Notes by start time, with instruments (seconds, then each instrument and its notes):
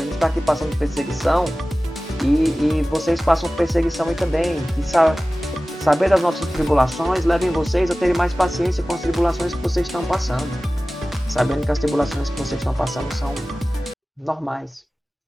Already playing: ambient pad D3 G3 B3 F#4, soft synth lead B4, synth pluck B5
0.11 analog synth bass A1, synth stab G3 D4 F#4 D5, synth arpeggio sound D4, cabasa
0.22 synth arpeggio sound B4, soft synth lead B4, synth pluck B5, kick, snare, clap, ride, tambourine, cabasa
0.35 synth stab G3 D4 F#4 B4, synth arpeggio sound D4, cabasa
0.47 analog synth bass B1, synth arpeggio sound D4, open hi-hat, ride, tambourine, cabasa
0.60 analog synth bass B1, synth arpeggio sound D4, cabasa
0.72 synth stab G3 D4 F#4 B4, ambient pad E4, synth arpeggio sound G4, kick, ride, tambourine, cabasa
0.85 analog synth bass F#1, synth arpeggio sound G3, cabasa
0.96 synth arpeggio sound G3, soft synth lead A4, synth pluck A5, open hi-hat, ride, tambourine, cabasa
1.10 analog synth bass B1, synth stab G3 D4 F#4 B4, synth arpeggio sound G4, cabasa
1.21 synth arpeggio sound G3, kick, snare, clap, ride, tambourine, cabasa
1.35 synth arpeggio sound G3, snare, cabasa
1.46 analog synth bass B1, synth stab G3 D4 F#4 D5, synth arpeggio sound E4, open hi-hat, ride, tambourine, cabasa
1.59 analog synth bass B1, synth arpeggio sound G3, cabasa, high woodblock
1.71 synth arpeggio sound G3, kick, ride, tambourine, cabasa
1.84 analog synth bass B1, synth arpeggio sound E4, closed hi-hat
1.96 synth arpeggio sound G3, snare, open hi-hat, ride, tambourine, cabasa
2.09 analog synth bass B1, synth stab G3 D4 F#4 D5, synth arpeggio sound G3, cabasa
2.20 synth arpeggio sound G4, kick, snare, clap, ride, tambourine, cabasa
2.34 synth arpeggio sound G3, synth stab G3 D4 F#4 B4, snare, cabasa
2.45 analog synth bass B1, synth arpeggio sound G3, open hi-hat, ride, tambourine, cabasa
2.59 analog synth bass B1, synth arpeggio sound G3, cabasa
2.70 ambient pad D3 F#3 A3 F#4 C#5, synth stab A3 D4 F#4 C#5, synth arpeggio sound A4, soft synth lead C#5, synth pluck C#6, kick, ride, tambourine, cabasa
2.83 analog synth bass D2, synth arpeggio sound D4, closed hi-hat, cabasa
2.95 synth arpeggio sound D4, snare, open hi-hat, ride, tambourine, cabasa
3.08 analog synth bass D2, synth stab A3 D4 F#4 C#5, synth arpeggio sound A4, cabasa
3.20 synth arpeggio sound D4, kick, snare, clap, ride, tambourine, cabasa
3.33 synth arpeggio sound D4, snare, cabasa
3.44 analog synth bass D2, synth stab A3 D4 F#4 D5, synth arpeggio sound F#4, soft synth lead B4, synth pluck B5, snare, open hi-hat, ride, tambourine, cabasa
3.58 analog synth bass D2, synth arpeggio sound D4, cabasa, high woodblock
3.69 synth arpeggio sound D4, kick, ride, tambourine, cabasa
3.83 analog synth bass D2, synth arpeggio sound F#4
3.94 synth arpeggio sound D4, open hi-hat, ride, tambourine, cabasa
4.07 analog synth bass A1, synth stab A3 D4 F#4 D5, synth arpeggio sound D4, cabasa
4.19 soft synth lead F#4, synth arpeggio sound A4, synth pluck F#5, kick, snare, clap, ride, tambourine, cabasa
4.32 synth stab A3 D4 F#4 C#5, synth arpeggio sound D4, cabasa
4.44 analog synth bass D2, synth arpeggio sound D4, open hi-hat, ride, tambourine, cabasa
4.57 analog synth bass D2, synth arpeggio sound D4, cabasa
4.68 synth stab A3 D4 F#4 C#5, ambient pad D4, synth arpeggio sound A4, kick, ride, tambourine, cabasa
4.82 analog synth bass D1, synth arpeggio sound D4, cabasa
4.93 synth arpeggio sound D4, soft synth lead F#4, synth pluck F#5, open hi-hat, ride, tambourine, cabasa
5.07 analog synth bass D2, synth stab A3 D4 F#4 C#5, synth arpeggio sound A4, cabasa, high woodblock
5.18 synth arpeggio sound D4, kick, snare, clap, ride, tambourine, cabasa
5.31 synth arpeggio sound D4, snare, cabasa
5.43 analog synth bass D2, synth stab A3 D4 F#4 D5, synth arpeggio sound F#4, open hi-hat, ride, tambourine, cabasa
5.56 analog synth bass D2, synth arpeggio sound D4, cabasa, high woodblock
5.68 synth arpeggio sound D4, ride, tambourine, swell, cabasa
5.81 analog synth bass D2, synth arpeggio sound F#4, closed hi-hat, cabasa
5.92 synth arpeggio sound D4, open hi-hat, ride, tambourine, cabasa
6.06 analog synth bass D2, synth stab A3 D4 F#4 D5, synth arpeggio sound D4, cabasa
6.17 synth arpeggio sound E4, snare, clap, ride, tambourine, cabasa
6.30 synth stab A3 D4 F#4 C#5, synth arpeggio sound D4, snare, cabasa
6.42 analog synth bass E2, synth arpeggio sound D4, snare, open hi-hat, ride, tambourine, cabasa, high woodblock
6.48 snare, tambourine
6.55 analog synth bass D1, synth arpeggio sound D4, snare, clap, tambourine, cabasa
6.61 snare, tambourine
6.67 ambient pad D3 B3, synth stab A3 D4 F#4 B4, soft synth lead A4, synth arpeggio sound A4, synth pluck A5, kick, ride, tambourine, cabasa
6.80 analog synth bass B1, synth arpeggio sound B3, closed hi-hat, cabasa
6.91 synth arpeggio sound B3, snare, open hi-hat, ride, tambourine, cabasa
7.05 analog synth bass B1, synth stab A3 D4 F#4 B4, synth arpeggio sound A4, cabasa
7.16 synth arpeggio sound B3, kick, snare, clap, ride, tambourine, cabasa
7.30 synth arpeggio sound B3, snare, cabasa
7.41 analog synth bass B1, synth stab A3 D4 F#4 C#5, synth arpeggio sound F#4, soft synth lead A4, synth pluck A5, snare, open hi-hat, ride, tambourine, cabasa
7.54 analog synth bass B1, synth arpeggio sound B3, cabasa, high woodblock
7.66 synth arpeggio sound B3, kick, ride, tambourine, cabasa
7.79 analog synth bass B1, synth arpeggio sound F#4
7.91 synth arpeggio sound B3, open hi-hat, ride, tambourine, cabasa
8.04 analog synth bass A1, synth stab A3 D4 F#4 C#5, synth arpeggio sound B3, cabasa
8.16 synth arpeggio sound A4, soft synth lead A4, synth pluck A5, kick, snare, clap, ride, tambourine, cabasa
8.29 synth stab A3 D4 F#4 B4, synth arpeggio sound B3, cabasa
8.40 analog synth bass B1, synth arpeggio sound B3, open hi-hat, ride, tambourine, cabasa
8.54 analog synth bass B1, synth arpeggio sound B3, cabasa
8.65 synth stab A3 D4 F#4 B4, synth arpeggio sound B4, ambient pad C#5, kick, ride, tambourine, cabasa
8.78 analog synth bass F#1, synth arpeggio sound B3, cabasa
8.90 synth arpeggio sound B3, soft synth lead F#4, synth pluck F#5, open hi-hat, ride, tambourine, cabasa
9.03 analog synth bass B1, synth stab A3 D4 F#4 B4, synth arpeggio sound B4, cabasa
9.15 synth arpeggio sound B3, kick, snare, clap, ride, tambourine, cabasa
9.28 synth arpeggio sound B3, snare, cabasa
9.40 analog synth bass B1, synth stab A3 D4 F#4 C#5, synth arpeggio sound F#4, open hi-hat, ride, tambourine, cabasa
9.53 analog synth bass B1, synth arpeggio sound B3, cabasa, high woodblock
9.64 synth arpeggio sound B3, kick, ride, tambourine, cabasa
9.78 analog synth bass B1, synth arpeggio sound F#4, closed hi-hat
9.89 synth arpeggio sound B3, snare, open hi-hat, ride, tambourine, cabasa
10.02 analog synth bass B1, synth stab A3 D4 F#4 C#5, synth arpeggio sound B3, cabasa
10.14 synth arpeggio sound B4, kick, snare, clap, ride, tambourine, cabasa
10.27 synth stab A3 D4 F#4 B4, synth arpeggio sound B3, snare, cabasa
10.39 analog synth bass B1, synth arpeggio sound B3, open hi-hat, ride, tambourine, cabasa
10.52 analog synth bass B1, synth arpeggio sound B3, cabasa
10.64 synth stab G3 D4 E4 A4, ambient pad G3 E4 G4, synth arpeggio sound G4, soft synth lead D5, synth pluck D6, kick, ride, tambourine, cabasa
10.77 analog synth bass A1, synth arpeggio sound A3, closed hi-hat, cabasa
10.88 synth arpeggio sound A3, snare, open hi-hat, ride, tambourine, cabasa
11.02 analog synth bass A1, synth stab G3 D4 E4 A4, synth arpeggio sound G4, cabasa
11.13 synth arpeggio sound A3, kick, snare, clap, ride, tambourine, cabasa
11.26 synth arpeggio sound A3, snare, cabasa
11.38 analog synth bass A1, synth stab G3 D4 E4 B4, synth arpeggio sound E4, soft synth lead D5, synth pluck D6, snare, open hi-hat, ride, tambourine, cabasa
11.51 analog synth bass A1, synth arpeggio sound A3, cabasa, high woodblock
11.63 synth arpeggio sound A3, kick, ride, tambourine, cabasa
11.76 analog synth bass A1, synth arpeggio sound E4
11.88 synth arpeggio sound A3, open hi-hat, ride, tambourine, cabasa
12.01 analog synth bass G1, synth stab G3 D4 E4 B4, synth arpeggio sound A3, cabasa
12.12 synth arpeggio sound G4, soft synth lead C#5, synth pluck C#6, kick, snare, clap, ride, tambourine, cabasa
12.26 synth stab G3 D4 E4 A4, synth arpeggio sound A3, cabasa
12.37 analog synth bass A1, synth arpeggio sound A3, open hi-hat, ride, tambourine, cabasa
12.50 analog synth bass A1, synth arpeggio sound A3, cabasa
12.62 synth stab G3 D4 E4 A4, synth arpeggio sound A4, kick, ride, tambourine, cabasa
12.75 analog synth bass A2, synth arpeggio sound A3, cabasa
12.87 synth arpeggio sound A3, soft synth lead B4, synth pluck B5, open hi-hat, ride, tambourine, cabasa
13.00 analog synth bass A1, synth stab G3 D4 E4 A4, synth arpeggio sound A4, cabasa
13.11 synth arpeggio sound A3, kick, snare, clap, ride, tambourine, cabasa
13.25 synth arpeggio sound A3, snare, cabasa
13.36 analog synth bass A1, synth stab G3 D4 E4 B4, synth arpeggio sound F#4, open hi-hat, ride, tambourine, cabasa
13.50 analog synth bass A1, synth arpeggio sound A3, cabasa, high woodblock
13.61 synth arpeggio sound A3, kick, ride, tambourine, cabasa
13.74 analog synth bass A1, synth arpeggio sound D4, closed hi-hat, cabasa
13.86 synth arpeggio sound A3, open hi-hat, ride, tambourine, cabasa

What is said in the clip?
gente está aqui passando perseguição e, e, vocês passam perseguição aí também. Que sa saber das nossas tribulações levem vocês a terem mais paciência com as tribulações que vocês estão passando, sabendo que as tribulações que vocês estão passando são normais,